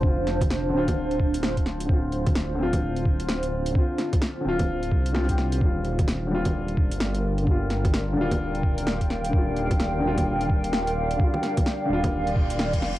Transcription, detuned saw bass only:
X:1
M:4/4
L:1/16
Q:"Swing 16ths" 1/4=129
K:Eblyd
V:1 name="Detuned saw bass" clef=bass
F,,,6 D,,,8- D,,,2 | D,,,6 D,,,8- D,,,2 | z6 D,,,4 C,,6 | E,,,8- E,,,3 G,,,4- G,,,- |
G,,,6 E,,,8- E,,,2 | E,,,6 E,,,8- E,,,2 | z6 E,,,8 F,,,2 |]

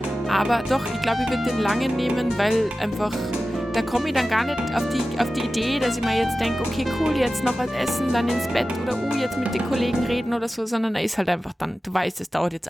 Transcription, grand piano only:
X:1
M:4/4
L:1/8
Q:1/4=146
K:F
V:1 name="Grand piano"
[_A,C_EF] [A,CEF]3 z3 [A,CEF] | [_G,B,_DF] [G,B,DF]3 z3 [G,B,C_E] | [F,A,CD] [F,A,CE]3 z3 [F,A,CD] | [F,G,B,_D] [F,G,B,C]3 z3 [F,G,B,_E] |
[E,G,A,C] [E,G,A,C]3 z3 [E,G,A,D] | [E,G,A,C] [E,G,A,D]3 z3 [E,G,A,C] | [E,G,A,C] z6 z |]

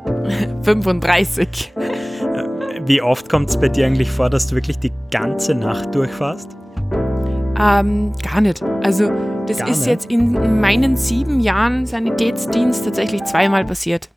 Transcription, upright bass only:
X:1
M:4/4
L:1/16
Q:"Swing 16ths" 1/4=70
K:F
V:1 name="Upright bass" clef=bass
B,,,6- B,,, z8 G,,, | C,,6- C,, z8 G,,, | C,,6- C,, z8 G,,, | C,,6- C,, z8 F,,, |]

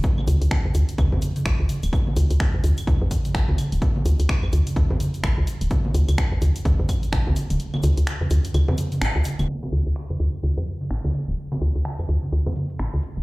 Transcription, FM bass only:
X:1
M:4/4
L:1/16
Q:"Swing 16ths" 1/4=127
K:Dm
V:1 name="FM bass" clef=bass
z2 D,, D,, z F,, D,, z D,, F,, z2 A,,, D,, z D,,, | z2 D,, D,, z F,, D,, z D,, F,, z2 A,,, D,, z D,,, | z2 D,, D,, z F,, D,, z D,, F,, z2 A,,, D,, z D,,, | z2 D,, D,, z F,, D,, z D,, F,, z2 A,,, D,, z D,,, |
z2 D,, D,, z F,, D,, z D,, F,, z2 A,,, D,, z D,,, | z2 D,, D,, z F,, D,, z D,, F,, z2 A,,, D,, z D,,, | z2 D,, D,, z F,, D,, z D,, F,, z2 A,,, D,, z D,,, |]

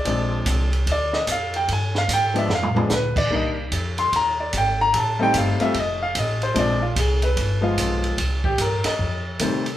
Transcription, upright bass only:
X:1
M:4/4
L:1/8
Q:"Swing" 1/4=148
K:Bbmix
V:1 name="Upright bass" clef=bass
B,,,2 C,,2 D,,2 F,,2 | G,,2 A,,2 F,,2 D,,2 | C,,2 F,,2 E,,2 A,,,2 | =A,,,2 G,,, z F,,,2 A,,,2 |
B,,,2 C,,2 G,,,2 =B,,,2 | C,,2 G,, z F,,2 C,2 |]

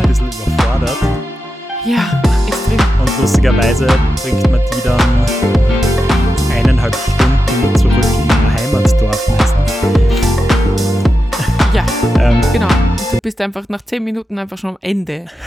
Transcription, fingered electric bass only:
X:1
M:4/4
L:1/16
Q:"Swing 16ths" 1/4=109
K:Gm
V:1 name="Fingered electric bass" clef=bass
z3 E,, z E,, z B,,, z8 | z3 G,,, z G,,, z G,,3 F,,, D,,3 z G,, | z3 G,,, z G,,, z G,, G,,, z F,,,2 F,,2 D,, G,,,- | G,,,2 z G,,, z G,,, z G,,3 F,,, D,,3 z G,, |
z3 G,,, z G,,, z G,, G,,, z F,,,2 z G,,3 | z3 B,,, z B,,, z B,,3 F,,, F,,3 z B,, |]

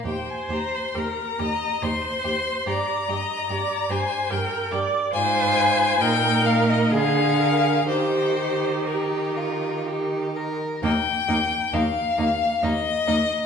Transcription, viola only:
X:1
M:3/4
L:1/8
Q:1/4=67
K:Eb
V:1 name="Viola"
c2 B e c2 | d e d c B d | c2 B2 A B | G4- G z |
B, B, B, B, B, B, |]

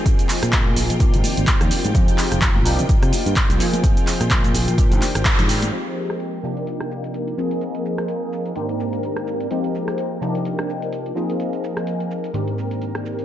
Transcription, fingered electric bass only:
X:1
M:4/4
L:1/16
Q:"Swing 16ths" 1/4=127
K:Fdor
V:1 name="Fingered electric bass" clef=bass
z3 B,,3 B,,, B,,2 A,,, z A,,, z E,, z A,, | F,, z2 F,,,3 C,, C, z C, z G,, z C,, z2 | z3 B,,3 B,,, B,,2 A,,, z A,,, z A,,3 | z16 |
z16 | z16 | z16 |]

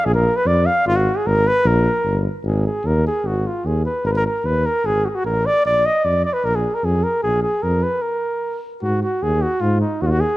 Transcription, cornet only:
X:1
M:2/4
L:1/16
Q:1/4=151
K:none
V:1 name="Cornet"
_A _B2 _c d2 f2 | F _G2 _A _B2 _c2 | _B6 z2 | _A2 A2 _B2 A2 |
_G2 F2 _A2 _c2 | _B/2 _c/2 B B2 c2 B2 | _A2 _G/2 A/2 G _B2 d2 | d2 _e2 d2 d _c |
_B _A2 B A2 B2 | _A2 A2 _B2 _c2 | _B6 z2 | _G2 G2 _A2 G2 |
F2 _E2 _G/2 F/2 G _A2 |]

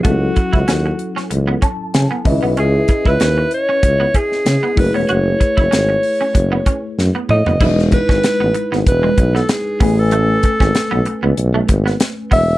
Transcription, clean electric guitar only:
X:1
M:4/4
L:1/16
Q:"Swing 16ths" 1/4=95
K:Alyd
V:1 name="Clean electric guitar"
A, z2 E C z2 C z B, C z2 B, z B, | C z2 E C z2 C z B, C z2 B, z B, | F z2 E C z2 C z B, C z2 B, z B, | E z2 C z B, z B, z G, z B, z2 B, z |
A, z2 C z B, z B, z A, z B, z2 B, z |]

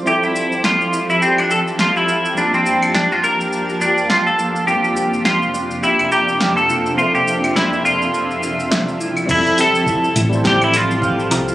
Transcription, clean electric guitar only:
X:1
M:4/4
L:1/16
Q:"Swing 16ths" 1/4=104
K:F
V:1 name="Clean electric guitar"
G E3 F3 E C D A2 F E3 | D C3 D F B4 D2 F A3 | G4 F4 E2 G3 A3 | F G3 E2 F8 z2 |
E2 A6 G E F4 z2 |]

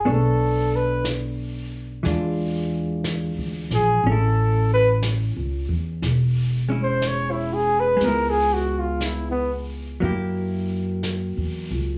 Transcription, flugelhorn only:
X:1
M:4/4
L:1/16
Q:"Swing" 1/4=60
K:Alyd
V:1 name="Flugelhorn"
A2 B2 z8 z2 G2 | A2 B2 z6 z ^B c E G =B | ^A G F ^E =E B, z8 z2 |]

